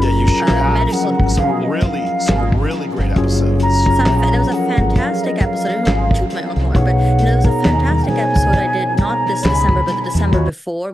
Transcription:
0.00 0.32 F#1 medium
0.00 0.11 F#3 loud
0.00 0.11 C#4 medium
0.00 0.12 F4 medium
0.00 0.12 G#4 medium
0.00 0.12 A#4 loud
0.00 0.94 A#5 medium
0.00 closed hi-hat medium
0.27 0.79 F#3 medium
0.27 0.80 C#4 soft
0.27 0.80 F4 medium
0.27 0.80 G#4 medium
0.27 0.80 A#4 medium
0.27 kick medium
0.27 closed hi-hat soft
0.47 0.85 A#1 medium
0.47 0.66 A#3 medium
0.47 0.67 F4 medium
0.47 0.67 G#4 medium
0.47 snare loud
0.47 clap medium
0.47 closed hi-hat medium
0.93 2.32 F3 medium
0.93 2.32 F#3 medium
0.93 2.32 C#4 medium
0.93 2.33 G#4 medium
0.93 2.33 A#4 medium
0.93 1.40 F#5 medium
0.93 closed hi-hat medium
1.20 1.35 G#1 medium
1.20 kick medium
1.37 1.56 A#3 medium
1.37 1.56 F4 medium
1.37 1.56 G#4 medium
1.37 1.65 F5 medium
1.37 kick medium
1.37 closed hi-hat medium
1.64 1.85 D#5 medium
1.81 2.73 F5 medium
1.81 kick medium
1.81 snare soft
1.81 closed hi-hat medium
2.06 closed hi-hat soft
2.26 2.65 G#1 medium
2.26 2.45 A#3 medium
2.26 2.46 F4 medium
2.26 snare loud
2.26 clap medium
2.26 closed hi-hat medium
2.31 2.46 G#4 medium
2.52 kick medium
2.71 snare soft
2.71 closed hi-hat medium
2.96 3.14 G1 medium
2.96 snare soft
2.96 closed hi-hat soft
3.16 4.08 F#1 medium
3.16 3.69 F#3 medium
3.16 3.70 C#4 loud
3.16 3.70 F4 medium
3.16 3.70 G#4 medium
3.16 3.70 C#5 loud
3.16 kick medium
3.16 closed hi-hat medium
3.60 4.55 A#5 loud
3.60 closed hi-hat medium
3.86 4.38 F#3 medium
3.86 4.38 C#4 medium
3.86 4.38 F4 medium
3.86 4.38 G#4 medium
3.86 4.39 C#5 medium
3.86 kick medium
3.86 closed hi-hat soft
4.06 4.43 A#1 medium
4.06 4.29 A#3 medium
4.06 4.30 F4 medium
4.06 4.30 G#4 medium
4.06 snare loud
4.06 clap medium
4.06 closed hi-hat medium
4.50 5.91 F3 medium
4.50 5.90 F#3 medium
4.50 5.90 C#4 medium
4.50 5.91 G#4 medium
4.50 4.59 A4 medium
4.50 5.00 F#5 medium
4.50 closed hi-hat medium
4.60 5.94 A#4 medium
4.77 4.94 G#1 medium
4.77 kick medium
4.77 closed hi-hat soft
4.95 5.26 F5 medium
4.95 kick medium
4.95 closed hi-hat medium
5.24 5.42 D#5 medium
5.40 6.27 F5 medium
5.40 kick medium
5.40 closed hi-hat medium
5.65 snare soft
5.65 closed hi-hat soft
5.85 6.22 G#1 medium
5.85 6.03 A#3 medium
5.85 6.04 F4 medium
5.85 6.04 G#4 medium
5.85 snare loud
5.85 clap medium
5.85 closed hi-hat medium
6.11 kick medium
6.30 snare soft
6.30 closed hi-hat medium
6.56 6.72 C2 medium
6.56 snare soft
6.56 closed hi-hat soft
6.74 7.48 B1 loud
6.74 7.27 B2 medium
6.74 7.28 B3 medium
6.74 7.28 D#4 medium
6.74 7.28 G#4 medium
6.74 7.28 C#5 medium
6.74 7.46 F#5 medium
6.74 kick medium
6.74 closed hi-hat medium
6.74 muted conga soft
7.19 closed hi-hat medium
7.19 muted conga soft
7.44 7.96 B2 medium
7.44 7.96 B3 medium
7.44 7.96 D#4 medium
7.44 7.96 G#4 medium
7.44 7.97 A#4 medium
7.44 8.05 A#5 medium
7.44 kick medium
7.44 closed hi-hat soft
7.64 8.01 D#2 medium
7.64 7.82 C#4 medium
7.64 7.83 D#4 medium
7.64 7.83 G#4 medium
7.64 snare medium
7.64 clap medium
7.64 closed hi-hat medium
7.90 high conga soft
8.04 8.09 G5 medium
8.08 9.48 B2 medium
8.08 9.48 B3 medium
8.08 9.49 D#4 medium
8.08 9.49 G#4 medium
8.08 8.17 C5 medium
8.08 8.97 G#5 medium
8.08 open hi-hat soft
8.08 high conga medium
8.08 low conga medium
8.17 9.52 C#5 medium
8.34 8.52 C#2 medium
8.34 kick medium
8.34 closed hi-hat soft
8.53 8.72 C#4 medium
8.53 8.72 D#4 medium
8.53 kick medium
8.53 closed hi-hat medium
8.53 low conga medium
8.57 8.73 G#4 medium
8.98 9.45 A#5 medium
8.98 kick medium
8.98 closed hi-hat medium
8.98 muted conga soft
8.98 high conga medium
9.26 snare soft
9.43 9.80 C#2 medium
9.43 9.61 C#4 medium
9.43 9.61 D#4 medium
9.43 9.62 G#4 medium
9.43 10.13 B5 loud
9.43 snare loud
9.43 clap medium
9.43 closed hi-hat medium
9.43 muted conga soft
9.69 kick medium
9.88 snare soft
9.88 closed hi-hat medium
9.88 high conga medium
10.14 10.30 E2 medium
10.14 snare soft
10.14 closed hi-hat soft
10.31 10.50 D#2 loud
10.31 10.50 D#3 loud
10.31 10.50 A#3 medium
10.31 10.50 F4 medium
10.31 10.50 F#4 loud
10.31 10.50 C#5 loud
10.31 kick medium
10.31 closed hi-hat medium

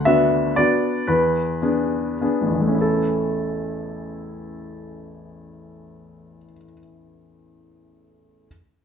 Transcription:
0.00 0.58 D2 soft
0.00 0.58 F#5 medium
0.05 0.54 B3 soft
0.05 0.54 D4 soft
0.05 0.54 F#4 soft
0.05 0.57 E5 medium
0.56 1.05 B3 soft
0.56 1.05 D4 soft
0.56 1.06 F#4 soft
0.56 1.09 D5 medium
1.07 1.60 E2 soft
1.07 2.81 B4 soft
1.62 2.17 B3 soft
1.62 2.18 D4 soft
1.62 2.18 G#4 soft
2.21 2.78 B3 soft
2.21 2.78 D4 soft
2.21 2.78 G#4 soft
2.41 6.38 A1 soft
2.48 6.44 E2 soft
2.54 6.51 E3 soft
2.61 6.57 A3 soft
2.68 6.64 C#4 soft
2.74 6.71 E4 soft
2.81 6.78 A4 soft

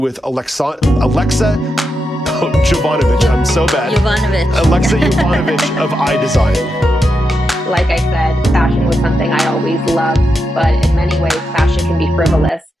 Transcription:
0.82 1.55 G#1 loud
0.82 4.60 D#3 medium
0.82 4.60 A#3 medium
0.82 4.61 B3 medium
0.82 4.61 C#4 medium
0.82 4.61 F#4 medium
0.82 4.62 F#4 medium
0.82 4.61 C#5 medium
0.82 4.61 A#5 medium
0.82 8.42 B5 medium
0.82 kick loud
0.82 closed hi-hat medium
1.31 closed hi-hat medium
1.59 muted fingered electric bass stroke soft
1.79 clap loud
1.79 closed hi-hat medium
2.26 2.52 D#5 medium
2.26 muted fingered electric bass stroke medium
2.26 closed hi-hat medium
2.54 2.72 F#1 medium
2.54 2.73 C#5 medium
2.54 kick loud
2.74 3.01 B4 medium
2.74 closed hi-hat medium
3.01 3.20 A#4 medium
3.01 kick medium
3.21 3.65 C#2 medium
3.21 3.48 F#4 medium
3.21 kick medium
3.21 closed hi-hat medium
3.49 4.60 G#4 medium
3.49 cross-stick medium
3.69 clap loud
3.69 closed hi-hat medium
3.96 4.15 B1 medium
3.96 kick medium
3.96 cross-stick medium
4.17 4.60 C2 medium
4.17 closed hi-hat medium
4.63 5.35 B1 loud
4.63 8.41 D#3 medium
4.63 8.41 G#3 medium
4.63 8.42 B3 medium
4.63 8.42 C#4 medium
4.63 8.41 F#4 medium
4.63 8.42 D#5 medium
4.63 6.53 G#5 medium
4.63 kick loud
4.63 closed hi-hat medium
4.67 8.43 F#4 medium
5.12 closed hi-hat medium
5.40 muted fingered electric bass stroke soft
5.59 clap loud
5.59 closed hi-hat medium
6.07 6.33 D#5 medium
6.07 muted fingered electric bass stroke medium
6.07 closed hi-hat medium
6.35 6.53 G#1 loud
6.35 6.54 C#5 medium
6.35 kick loud
6.55 6.81 B4 medium
6.55 8.43 F#5 medium
6.55 closed hi-hat medium
6.82 7.03 A#4 medium
6.82 muted fingered electric bass stroke medium
6.82 kick medium
7.02 7.46 B1 loud
7.02 7.30 G#4 medium
7.02 kick loud
7.02 closed hi-hat medium
7.30 8.41 F#4 medium
7.30 cross-stick medium
7.50 clap loud
7.50 closed hi-hat medium
7.77 kick medium
7.77 cross-stick medium
7.98 8.41 B1 medium
7.98 closed hi-hat medium
8.44 9.16 A#1 loud
8.44 12.22 C#3 medium
8.44 12.22 G#3 medium
8.44 12.23 A#3 medium
8.44 12.23 C#4 medium
8.44 8.54 D#4 medium
8.44 12.22 F4 medium
8.44 12.49 C#5 medium
8.44 12.22 G#5 medium
8.44 12.49 A#5 medium
8.44 kick loud
8.44 closed hi-hat medium
8.54 12.27 F4 medium
8.92 closed hi-hat medium
9.21 muted fingered electric bass stroke soft
9.40 clap loud
9.40 closed hi-hat medium
9.88 muted fingered electric bass stroke medium
9.88 closed hi-hat medium
10.16 10.34 G#1 medium
10.16 kick loud
10.36 closed hi-hat medium
10.63 kick loud
10.83 11.27 D#2 medium
10.83 kick loud
10.83 closed hi-hat medium
11.11 cross-stick medium
11.31 clap loud
11.31 closed hi-hat medium
11.58 11.77 C#2 medium
11.58 kick medium
11.58 cross-stick medium
11.79 12.22 E2 medium
11.79 closed hi-hat medium
12.25 12.49 D#2 loud
12.25 12.49 D#3 medium
12.25 12.49 G3 medium
12.25 12.49 A#3 medium
12.25 12.49 C#4 medium
12.25 12.49 D#4 medium
12.25 12.49 G5 medium
12.25 kick loud
12.25 closed hi-hat medium
12.29 12.49 F4 medium

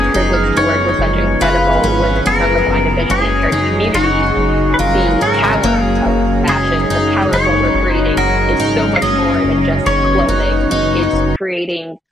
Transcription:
0.00 11.36 C#3 medium
0.00 3.07 F3 medium
0.00 3.07 G#3 medium
0.00 3.07 B3 medium
0.00 0.14 C#4 medium
0.00 0.60 G#4 medium
0.00 6.44 G#4 medium
0.14 0.52 F#1 medium
0.14 0.55 D#4 medium
0.33 2.85 F6 medium
0.38 2.87 G#6 soft
0.44 2.90 A#6 soft
0.56 0.94 F#1 loud
0.56 1.41 D#4 medium
0.56 1.42 C#5 medium
0.98 1.36 F#1 medium
1.41 1.78 F#1 loud
1.41 1.83 F4 medium
1.41 2.27 B4 medium
1.83 2.20 G#1 medium
1.83 2.25 C#4 medium
2.26 2.63 F#1 medium
2.26 3.09 B3 medium
2.26 3.13 A#4 medium
2.67 3.05 F#1 medium
3.10 3.47 F#1 loud
3.10 11.36 F#3 medium
3.10 9.82 G#3 medium
3.10 3.52 C#4 medium
3.10 11.36 C#4 medium
3.10 3.98 G#4 medium
3.52 3.89 F#1 medium
3.52 3.93 D#4 medium
3.94 4.31 F#1 medium
3.94 4.79 D#4 medium
3.94 4.75 F#4 medium
4.23 6.74 F#6 medium
4.36 4.74 F#1 medium
4.74 4.79 B4 medium
4.79 5.16 F#1 loud
4.79 5.21 F4 medium
4.79 5.21 A#4 medium
5.21 5.58 G#1 medium
5.21 5.64 C#4 medium
5.21 5.80 A#4 medium
5.63 6.01 F#1 medium
5.63 6.48 A#3 medium
5.80 6.02 G#4 medium
6.05 6.43 F#1 medium
6.47 6.85 F#1 loud
6.47 6.90 C#4 medium
6.47 9.83 D#4 medium
6.47 7.36 G#4 medium
6.90 7.27 F#1 medium
6.90 7.32 D#4 medium
7.32 7.69 F#1 loud
7.32 8.17 D#4 medium
7.32 7.96 C#5 medium
7.74 8.12 F#1 medium
7.96 8.17 B4 medium
8.16 8.54 F#1 loud
8.16 8.59 F#4 medium
8.16 8.96 A#4 medium
8.59 8.96 G#1 medium
8.59 9.02 D#4 medium
8.96 9.01 F5 medium
9.02 9.39 F#1 medium
9.02 9.85 C#4 medium
9.02 9.89 D#5 medium
9.02 10.25 G#6 soft
9.43 9.81 F#1 medium
9.86 10.23 F#1 loud
9.86 11.36 B3 medium
9.86 10.28 C#4 medium
9.86 11.36 D#4 medium
9.86 11.36 C#5 medium
10.28 10.66 F#1 loud
10.28 10.70 D#4 medium
10.28 11.36 F#6 medium
10.71 11.08 F#1 medium
10.71 11.36 D#4 medium
11.13 11.36 F#1 medium

